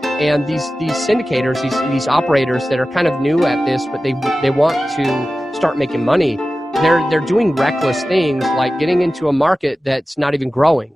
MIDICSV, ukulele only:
0, 0, Header, 1, 2, 480
1, 0, Start_track
1, 0, Key_signature, -1, "major"
1, 0, Tempo, 839161
1, 15, Time_signature, 4, 2, 24, 8
1, 5278, End_track
2, 0, Start_track
2, 0, Title_t, "Ukulele"
2, 0, Program_c, 0, 24
2, 14, Note_on_c, 0, 69, 72
2, 15, Note_on_c, 0, 60, 78
2, 19, Note_on_c, 0, 65, 81
2, 20, Note_on_c, 0, 72, 75
2, 284, Note_off_c, 0, 72, 0
2, 290, Note_off_c, 0, 69, 0
2, 291, Note_off_c, 0, 60, 0
2, 291, Note_on_c, 0, 72, 43
2, 292, Note_off_c, 0, 65, 0
2, 300, Note_on_c, 0, 65, 43
2, 302, Note_on_c, 0, 60, 39
2, 495, Note_off_c, 0, 60, 0
2, 495, Note_on_c, 0, 69, 50
2, 496, Note_off_c, 0, 72, 0
2, 500, Note_off_c, 0, 65, 0
2, 501, Note_on_c, 0, 60, 53
2, 507, Note_on_c, 0, 65, 55
2, 508, Note_on_c, 0, 72, 61
2, 760, Note_off_c, 0, 72, 0
2, 767, Note_on_c, 0, 72, 48
2, 768, Note_off_c, 0, 65, 0
2, 770, Note_off_c, 0, 60, 0
2, 771, Note_off_c, 0, 69, 0
2, 775, Note_on_c, 0, 65, 44
2, 777, Note_on_c, 0, 60, 46
2, 974, Note_off_c, 0, 60, 0
2, 974, Note_off_c, 0, 72, 0
2, 975, Note_off_c, 0, 65, 0
2, 976, Note_on_c, 0, 69, 59
2, 981, Note_on_c, 0, 60, 70
2, 982, Note_on_c, 0, 65, 74
2, 982, Note_on_c, 0, 72, 80
2, 1236, Note_off_c, 0, 72, 0
2, 1243, Note_off_c, 0, 65, 0
2, 1243, Note_on_c, 0, 72, 54
2, 1247, Note_off_c, 0, 60, 0
2, 1250, Note_on_c, 0, 65, 52
2, 1251, Note_off_c, 0, 69, 0
2, 1254, Note_on_c, 0, 60, 44
2, 1446, Note_off_c, 0, 60, 0
2, 1451, Note_on_c, 0, 69, 58
2, 1452, Note_off_c, 0, 65, 0
2, 1452, Note_off_c, 0, 72, 0
2, 1453, Note_on_c, 0, 60, 55
2, 1458, Note_on_c, 0, 65, 58
2, 1462, Note_on_c, 0, 72, 60
2, 1715, Note_off_c, 0, 72, 0
2, 1720, Note_off_c, 0, 65, 0
2, 1721, Note_on_c, 0, 72, 57
2, 1727, Note_on_c, 0, 65, 54
2, 1728, Note_off_c, 0, 60, 0
2, 1729, Note_off_c, 0, 69, 0
2, 1735, Note_on_c, 0, 60, 47
2, 1927, Note_off_c, 0, 72, 0
2, 1928, Note_off_c, 0, 65, 0
2, 1929, Note_off_c, 0, 60, 0
2, 1930, Note_on_c, 0, 70, 79
2, 1932, Note_on_c, 0, 62, 87
2, 1935, Note_on_c, 0, 65, 74
2, 2202, Note_off_c, 0, 65, 0
2, 2205, Note_off_c, 0, 62, 0
2, 2208, Note_off_c, 0, 70, 0
2, 2209, Note_on_c, 0, 65, 45
2, 2211, Note_on_c, 0, 62, 41
2, 2408, Note_off_c, 0, 62, 0
2, 2411, Note_off_c, 0, 65, 0
2, 2415, Note_on_c, 0, 62, 54
2, 2418, Note_on_c, 0, 65, 57
2, 2422, Note_on_c, 0, 69, 57
2, 2685, Note_off_c, 0, 65, 0
2, 2688, Note_off_c, 0, 62, 0
2, 2691, Note_on_c, 0, 65, 44
2, 2694, Note_off_c, 0, 69, 0
2, 2695, Note_on_c, 0, 62, 39
2, 2892, Note_off_c, 0, 62, 0
2, 2892, Note_off_c, 0, 65, 0
2, 2894, Note_on_c, 0, 70, 56
2, 2898, Note_on_c, 0, 62, 61
2, 2899, Note_on_c, 0, 65, 74
2, 2901, Note_on_c, 0, 69, 65
2, 3158, Note_off_c, 0, 69, 0
2, 3165, Note_on_c, 0, 69, 48
2, 3166, Note_off_c, 0, 65, 0
2, 3170, Note_off_c, 0, 70, 0
2, 3172, Note_off_c, 0, 62, 0
2, 3173, Note_on_c, 0, 65, 46
2, 3179, Note_on_c, 0, 62, 42
2, 3365, Note_off_c, 0, 62, 0
2, 3367, Note_on_c, 0, 70, 52
2, 3370, Note_off_c, 0, 65, 0
2, 3371, Note_off_c, 0, 69, 0
2, 3372, Note_on_c, 0, 62, 61
2, 3377, Note_on_c, 0, 65, 58
2, 3378, Note_on_c, 0, 69, 62
2, 3644, Note_off_c, 0, 69, 0
2, 3646, Note_off_c, 0, 70, 0
2, 3649, Note_off_c, 0, 62, 0
2, 3650, Note_off_c, 0, 65, 0
2, 3651, Note_on_c, 0, 69, 67
2, 3657, Note_on_c, 0, 65, 48
2, 3662, Note_on_c, 0, 62, 51
2, 3851, Note_on_c, 0, 67, 70
2, 3852, Note_off_c, 0, 62, 0
2, 3855, Note_off_c, 0, 69, 0
2, 3855, Note_on_c, 0, 60, 87
2, 3856, Note_off_c, 0, 65, 0
2, 3858, Note_on_c, 0, 64, 79
2, 3862, Note_on_c, 0, 70, 85
2, 4120, Note_off_c, 0, 70, 0
2, 4127, Note_on_c, 0, 70, 46
2, 4128, Note_off_c, 0, 64, 0
2, 4128, Note_off_c, 0, 67, 0
2, 4130, Note_off_c, 0, 60, 0
2, 4135, Note_on_c, 0, 64, 49
2, 4139, Note_on_c, 0, 60, 36
2, 4333, Note_off_c, 0, 60, 0
2, 4333, Note_off_c, 0, 70, 0
2, 4334, Note_off_c, 0, 64, 0
2, 4335, Note_on_c, 0, 67, 50
2, 4340, Note_on_c, 0, 60, 64
2, 4340, Note_on_c, 0, 64, 61
2, 4344, Note_on_c, 0, 70, 63
2, 4602, Note_off_c, 0, 70, 0
2, 4606, Note_off_c, 0, 67, 0
2, 4608, Note_on_c, 0, 70, 44
2, 4613, Note_off_c, 0, 60, 0
2, 4613, Note_off_c, 0, 64, 0
2, 4619, Note_on_c, 0, 60, 38
2, 4809, Note_off_c, 0, 60, 0
2, 4811, Note_off_c, 0, 70, 0
2, 4814, Note_on_c, 0, 67, 59
2, 4816, Note_on_c, 0, 60, 70
2, 4819, Note_on_c, 0, 64, 65
2, 4821, Note_on_c, 0, 70, 73
2, 5081, Note_off_c, 0, 70, 0
2, 5085, Note_off_c, 0, 64, 0
2, 5087, Note_on_c, 0, 70, 50
2, 5089, Note_off_c, 0, 67, 0
2, 5091, Note_off_c, 0, 60, 0
2, 5092, Note_on_c, 0, 64, 51
2, 5098, Note_on_c, 0, 60, 43
2, 5278, Note_off_c, 0, 60, 0
2, 5278, Note_off_c, 0, 64, 0
2, 5278, Note_off_c, 0, 70, 0
2, 5278, End_track
0, 0, End_of_file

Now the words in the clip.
And these these syndicators, these these operators that are kind of new at this, but they they want to start making money they're they're doing reckless things like getting into a market that's not even growing.